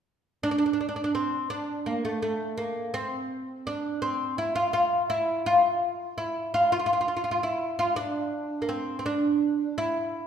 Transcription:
0.43 D4
0.51 D4
0.58 D4
0.66 D4
0.73 D4
0.81 D4
0.89 D4
0.96 D4
1.04 D4
1.15 C4
1.50 D4
1.86 A#3
2.05 A3
2.22 A3
2.58 A#3
2.94 C4
3.67 D4
4.02 C4
4.38 E4
4.55 F4
4.73 F4
5.10 E4
5.46 F4
6.18 E4
6.54 F4
6.72 F4
6.79 F4
6.86 F4
6.93 F4
7.01 F4
7.08 F4
7.17 F4
7.24 F4
7.31 F4
7.43 E4
7.79 F4
7.96 D4
8.62 A#3
8.69 C4
8.99 C4
9.06 D4
9.78 E4

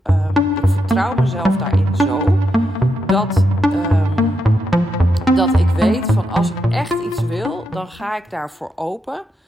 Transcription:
0.09 G2
0.36 D4
0.63 G2
0.91 A#3
1.18 C3
1.45 G3
1.73 G2
2.00 D4
2.27 G2
2.54 A#3
2.82 C3
3.09 G3
3.36 G2
3.63 D4
3.91 G2
4.18 A#3
4.45 A2
4.72 F3
5.00 F2
5.27 C4
5.54 F2
5.82 A3
6.09 A2
6.36 F3
6.64 A#2
6.91 F4
7.18 A#2
7.45 D4
7.72 E3
8.00 A#3
8.27 A#2
8.54 F4

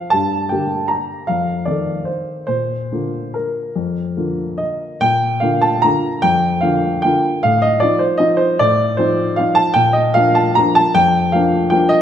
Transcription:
Already playing: F5
0.10 G2 A5
0.49 D3 A#3 G4 G5
0.88 A#5
1.27 F2 F5
1.65 D#3 C4 A4 D5
2.05 C5
2.47 A#2 C5
2.92 D3 A#3 F4
3.34 A#4
3.76 F2
4.17 D3 A#3 F4
4.58 D#5
5.01 A#2 G5
5.40 D3 A#3 F4 F5
5.62 A5
5.82 D3 A#3 F4 A#5
6.22 F2 G5
6.61 D3 A#3 F4 F5
7.02 D3 A#3 F4 G5
7.43 A2 F5
7.62 D#5
7.80 F3 C4 D#4 D5
7.99 C5
8.18 F3 C4 D#4 D#5
8.37 C5
8.59 A2 D5
8.97 F3 C4 D#4 C5
9.36 F3 C4 D#4 F5
9.55 A5
9.74 A#2 G5
9.93 D#5
10.14 F3 A#3 D4 F5
10.35 A5
10.55 F3 A#3 D4 A#5
10.75 A5
10.95 F2 G5
11.32 F3 A#3 D4 F5
11.70 F3 A#3 D4 G5
11.89 D#5

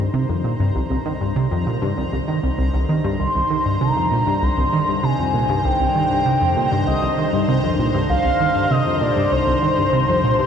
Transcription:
Already playing: C2 G2 D3 D#3 C5 A#5
0.14 C3
0.29 F2
0.44 A#2
0.60 G2
0.75 C2
0.90 C2
1.06 D#3
1.21 G2
1.36 C3
1.51 F2
1.67 A#2
1.82 G2
1.97 C2
2.12 C2
2.28 D#3
2.43 C2
2.58 C2
2.74 C2
2.89 D#3
3.04 G2
3.20 C2 C5 C6
3.35 C2
3.50 D#3
3.66 G2
3.81 C3 A#5
3.96 F2
4.12 A#2
4.27 G2
4.42 C2 C6
4.58 C2
4.73 D#3
4.88 G2
5.03 C3 G#5
5.19 F2
5.34 A#2
5.49 G2
5.65 C2 G5
5.80 C2
5.95 D#3
6.11 G2
6.26 C3
6.41 F2
6.57 A#2
6.72 G2
6.87 C2 D#5
7.02 C2
7.18 D#3
7.33 G2
7.48 C3
7.64 F2
7.79 A#2
7.94 G2
8.09 C2 F5
8.25 C2
8.40 D#3
8.55 G2
8.71 C3 D#5
8.86 F2
9.01 A#2 D5
9.17 G2
9.32 C2 C5
9.47 C2
9.63 D#3
9.78 G2
9.93 C3
10.08 F2
10.24 A#2
10.39 G2

